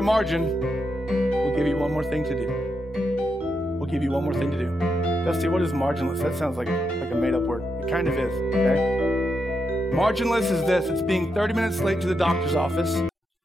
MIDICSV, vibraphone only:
0, 0, Header, 1, 2, 480
1, 0, Start_track
1, 0, Key_signature, 0, "major"
1, 0, Tempo, 465116
1, 1598, Time_signature, 4, 2, 24, 8
1, 13510, End_track
2, 0, Start_track
2, 0, Title_t, "Vibraphone"
2, 0, Program_c, 0, 11
2, 398, Note_on_c, 0, 67, 82
2, 710, Note_off_c, 0, 67, 0
2, 1115, Note_on_c, 0, 71, 83
2, 1356, Note_on_c, 0, 67, 55
2, 1429, Note_off_c, 0, 71, 0
2, 1594, Note_on_c, 0, 64, 58
2, 1669, Note_off_c, 0, 67, 0
2, 1908, Note_off_c, 0, 64, 0
2, 2316, Note_on_c, 0, 67, 75
2, 2629, Note_off_c, 0, 67, 0
2, 3039, Note_on_c, 0, 71, 71
2, 3278, Note_on_c, 0, 67, 52
2, 3350, Note_off_c, 0, 71, 0
2, 3515, Note_on_c, 0, 64, 61
2, 3590, Note_off_c, 0, 67, 0
2, 3829, Note_off_c, 0, 64, 0
2, 4235, Note_on_c, 0, 65, 74
2, 4549, Note_off_c, 0, 65, 0
2, 4958, Note_on_c, 0, 69, 78
2, 5198, Note_on_c, 0, 65, 60
2, 5270, Note_off_c, 0, 69, 0
2, 5436, Note_on_c, 0, 64, 67
2, 5510, Note_off_c, 0, 65, 0
2, 5749, Note_off_c, 0, 64, 0
2, 6155, Note_on_c, 0, 65, 73
2, 6469, Note_off_c, 0, 65, 0
2, 6876, Note_on_c, 0, 69, 79
2, 7116, Note_on_c, 0, 65, 63
2, 7189, Note_off_c, 0, 69, 0
2, 7357, Note_on_c, 0, 64, 74
2, 7429, Note_off_c, 0, 65, 0
2, 7669, Note_off_c, 0, 64, 0
2, 8075, Note_on_c, 0, 67, 85
2, 8389, Note_off_c, 0, 67, 0
2, 8554, Note_on_c, 0, 67, 65
2, 8794, Note_on_c, 0, 71, 89
2, 8868, Note_off_c, 0, 67, 0
2, 9035, Note_on_c, 0, 67, 57
2, 9108, Note_off_c, 0, 71, 0
2, 9275, Note_on_c, 0, 64, 70
2, 9348, Note_off_c, 0, 67, 0
2, 9589, Note_off_c, 0, 64, 0
2, 9998, Note_on_c, 0, 67, 74
2, 10310, Note_off_c, 0, 67, 0
2, 10478, Note_on_c, 0, 67, 56
2, 10715, Note_on_c, 0, 71, 73
2, 10790, Note_off_c, 0, 67, 0
2, 10957, Note_on_c, 0, 67, 60
2, 11029, Note_off_c, 0, 71, 0
2, 11195, Note_on_c, 0, 64, 72
2, 11269, Note_off_c, 0, 67, 0
2, 11509, Note_off_c, 0, 64, 0
2, 11913, Note_on_c, 0, 65, 73
2, 12228, Note_off_c, 0, 65, 0
2, 12395, Note_on_c, 0, 65, 59
2, 12636, Note_on_c, 0, 69, 81
2, 12709, Note_off_c, 0, 65, 0
2, 12873, Note_on_c, 0, 65, 56
2, 12949, Note_off_c, 0, 69, 0
2, 13113, Note_on_c, 0, 64, 72
2, 13188, Note_off_c, 0, 65, 0
2, 13428, Note_off_c, 0, 64, 0
2, 13510, End_track
0, 0, End_of_file